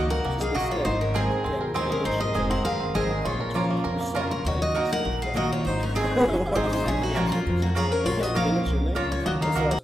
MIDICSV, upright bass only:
0, 0, Header, 1, 2, 480
1, 0, Start_track
1, 0, Key_signature, -5, "minor"
1, 0, Tempo, 300451
1, 1352, Time_signature, 4, 2, 24, 8
1, 15637, End_track
2, 0, Start_track
2, 0, Title_t, "Upright bass"
2, 0, Program_c, 0, 32
2, 0, Note_on_c, 0, 37, 90
2, 325, Note_off_c, 0, 37, 0
2, 397, Note_on_c, 0, 36, 86
2, 802, Note_off_c, 0, 36, 0
2, 877, Note_on_c, 0, 34, 84
2, 1283, Note_off_c, 0, 34, 0
2, 1360, Note_on_c, 0, 32, 95
2, 2058, Note_off_c, 0, 32, 0
2, 2319, Note_on_c, 0, 39, 86
2, 3018, Note_off_c, 0, 39, 0
2, 3270, Note_on_c, 0, 32, 96
2, 3621, Note_off_c, 0, 32, 0
2, 3752, Note_on_c, 0, 29, 89
2, 4160, Note_off_c, 0, 29, 0
2, 4226, Note_on_c, 0, 30, 85
2, 4637, Note_off_c, 0, 30, 0
2, 4713, Note_on_c, 0, 32, 87
2, 5120, Note_off_c, 0, 32, 0
2, 5192, Note_on_c, 0, 34, 97
2, 5894, Note_off_c, 0, 34, 0
2, 6153, Note_on_c, 0, 41, 84
2, 6854, Note_off_c, 0, 41, 0
2, 7105, Note_on_c, 0, 39, 90
2, 7809, Note_off_c, 0, 39, 0
2, 8070, Note_on_c, 0, 34, 80
2, 8772, Note_off_c, 0, 34, 0
2, 9031, Note_on_c, 0, 32, 90
2, 9733, Note_off_c, 0, 32, 0
2, 9991, Note_on_c, 0, 30, 82
2, 10400, Note_off_c, 0, 30, 0
2, 10472, Note_on_c, 0, 32, 84
2, 10881, Note_off_c, 0, 32, 0
2, 10952, Note_on_c, 0, 34, 98
2, 11654, Note_off_c, 0, 34, 0
2, 11918, Note_on_c, 0, 41, 83
2, 12618, Note_off_c, 0, 41, 0
2, 12862, Note_on_c, 0, 34, 93
2, 13568, Note_off_c, 0, 34, 0
2, 13824, Note_on_c, 0, 36, 81
2, 14236, Note_off_c, 0, 36, 0
2, 14313, Note_on_c, 0, 37, 84
2, 14721, Note_off_c, 0, 37, 0
2, 14793, Note_on_c, 0, 39, 98
2, 15144, Note_off_c, 0, 39, 0
2, 15268, Note_on_c, 0, 37, 88
2, 15637, Note_off_c, 0, 37, 0
2, 15637, End_track
0, 0, End_of_file